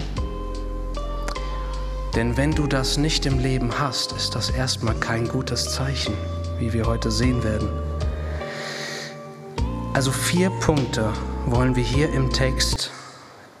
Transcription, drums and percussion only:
0.17 kick loud
0.17 closed hi-hat medium
0.55 closed hi-hat soft
0.94 closed hi-hat soft
1.35 cross-stick medium
1.35 closed hi-hat medium
1.74 closed hi-hat soft
2.13 kick medium
2.13 closed hi-hat soft
2.52 kick loud
2.52 closed hi-hat medium
2.90 closed hi-hat soft
3.30 kick loud
3.30 closed hi-hat soft
3.71 cross-stick medium
3.71 closed hi-hat medium
4.09 closed hi-hat soft
4.49 kick medium
4.49 closed hi-hat soft
4.87 kick loud
4.87 closed hi-hat medium
5.25 closed hi-hat soft
5.65 closed hi-hat medium
6.06 cross-stick medium
6.06 closed hi-hat medium
6.44 closed hi-hat soft
6.84 kick medium
6.84 closed hi-hat soft
7.23 kick loud
7.23 closed hi-hat medium
7.61 closed hi-hat soft
8.01 kick loud
8.01 closed hi-hat medium
9.58 kick loud
9.58 closed hi-hat medium
9.96 closed hi-hat soft
10.36 closed hi-hat medium
10.77 snare loud
10.77 closed hi-hat medium
11.15 closed hi-hat soft
11.54 kick medium
11.54 closed hi-hat medium
11.93 kick loud
11.93 closed hi-hat medium
12.31 closed hi-hat medium
12.71 kick loud
12.71 closed hi-hat medium

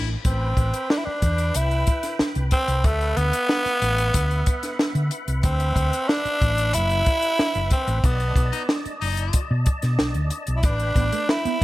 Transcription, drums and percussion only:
0.25 kick loud
0.25 closed hi-hat medium
0.57 kick medium
0.57 closed hi-hat medium
0.74 closed hi-hat medium
0.90 snare loud
1.22 kick medium
1.22 closed hi-hat medium
1.38 closed hi-hat medium
1.54 closed hi-hat loud
1.71 closed hi-hat soft
1.87 kick medium
1.87 closed hi-hat medium
2.03 snare soft
2.03 closed hi-hat medium
2.19 snare medium
2.35 closed hi-hat soft
2.51 kick medium
2.51 closed hi-hat medium
2.68 closed hi-hat medium
2.84 kick loud
2.84 closed hi-hat medium
3.01 closed hi-hat soft
3.17 closed hi-hat medium
3.33 closed hi-hat medium
3.49 snare loud
3.66 closed hi-hat soft
3.82 closed hi-hat medium
3.98 closed hi-hat medium
4.14 kick medium
4.14 closed hi-hat loud
4.31 closed hi-hat soft
4.46 kick medium
4.46 closed hi-hat medium
4.63 snare soft
4.63 closed hi-hat medium
4.79 snare medium
4.95 closed hi-hat soft
5.11 closed hi-hat medium
5.28 closed hi-hat soft
5.43 kick loud
5.43 closed hi-hat medium
5.60 closed hi-hat soft
5.76 kick medium
5.76 closed hi-hat medium
5.93 closed hi-hat medium
6.09 snare loud
6.26 closed hi-hat soft
6.42 kick medium
6.42 closed hi-hat medium
6.58 closed hi-hat medium
6.73 closed hi-hat loud
6.90 closed hi-hat soft
7.06 kick medium
7.06 closed hi-hat medium
7.22 closed hi-hat medium
7.39 snare loud
7.55 closed hi-hat soft
7.71 kick medium
7.71 closed hi-hat medium
7.88 closed hi-hat soft
8.04 kick loud
8.04 closed hi-hat medium
8.20 closed hi-hat soft
8.36 kick medium
8.36 closed hi-hat medium
8.53 closed hi-hat medium
8.69 snare loud
8.85 closed hi-hat soft
9.02 open hi-hat medium
9.17 closed hi-hat medium
9.33 kick medium
9.33 closed hi-hat loud
9.66 kick medium
9.66 closed hi-hat medium
9.82 snare soft
9.82 closed hi-hat medium
9.99 snare medium
10.14 closed hi-hat soft
10.30 closed hi-hat medium
10.47 closed hi-hat soft
10.63 kick loud
10.63 closed hi-hat medium
10.79 closed hi-hat soft
10.96 kick medium
10.96 closed hi-hat medium
11.12 closed hi-hat medium
11.29 snare loud
11.45 closed hi-hat soft

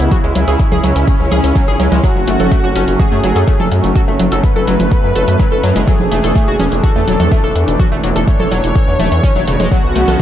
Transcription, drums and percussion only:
0.12 kick loud
0.12 closed hi-hat medium
0.12 low conga medium
0.35 closed hi-hat loud
0.48 closed hi-hat medium
0.60 kick loud
0.60 closed hi-hat medium
0.72 low conga medium
0.84 closed hi-hat medium
0.96 closed hi-hat medium
1.08 kick loud
1.08 closed hi-hat medium
1.32 closed hi-hat loud
1.32 low conga loud
1.44 closed hi-hat medium
1.56 kick loud
1.56 closed hi-hat medium
1.80 closed hi-hat medium
1.92 closed hi-hat medium
1.92 low conga medium
2.04 kick loud
2.04 closed hi-hat medium
2.28 closed hi-hat loud
2.40 closed hi-hat medium
2.40 low conga loud
2.52 kick loud
2.52 closed hi-hat medium
2.76 closed hi-hat medium
2.88 closed hi-hat medium
3.00 kick loud
3.00 closed hi-hat medium
3.00 low conga loud
3.24 closed hi-hat loud
3.36 closed hi-hat medium
3.48 kick loud
3.48 closed hi-hat medium
3.60 low conga loud
3.72 closed hi-hat loud
3.84 closed hi-hat medium
3.96 kick loud
3.96 closed hi-hat medium
4.20 closed hi-hat loud
4.20 low conga loud
4.32 closed hi-hat medium
4.44 kick loud
4.44 closed hi-hat medium
4.67 closed hi-hat loud
4.80 closed hi-hat medium
4.80 low conga loud
4.92 kick loud
4.92 closed hi-hat medium
5.16 closed hi-hat loud
5.28 closed hi-hat medium
5.40 kick loud
5.40 closed hi-hat medium
5.40 low conga loud
5.63 closed hi-hat loud
5.76 closed hi-hat medium
5.88 kick loud
5.88 closed hi-hat medium
6.00 low conga medium
6.12 closed hi-hat loud
6.24 closed hi-hat medium
6.36 kick loud
6.36 closed hi-hat medium
6.60 closed hi-hat loud
6.60 low conga medium
6.72 closed hi-hat medium
6.84 kick loud
6.84 closed hi-hat medium
7.08 closed hi-hat loud
7.20 closed hi-hat medium
7.20 low conga loud
7.32 kick loud
7.32 closed hi-hat medium
7.56 closed hi-hat loud
7.68 closed hi-hat medium
7.80 kick loud
7.80 closed hi-hat medium
7.80 low conga medium
8.04 closed hi-hat loud
8.16 closed hi-hat medium
8.28 kick loud
8.28 closed hi-hat medium
8.40 low conga medium
8.52 closed hi-hat medium
8.64 closed hi-hat medium
8.76 kick loud
8.76 closed hi-hat medium
9.00 closed hi-hat loud
9.00 low conga medium
9.12 closed hi-hat medium
9.23 kick loud
9.23 closed hi-hat medium
9.48 closed hi-hat loud
9.60 closed hi-hat medium
9.60 low conga medium
9.71 kick loud
9.71 closed hi-hat medium
9.96 closed hi-hat loud
10.08 closed hi-hat medium
10.08 low conga medium

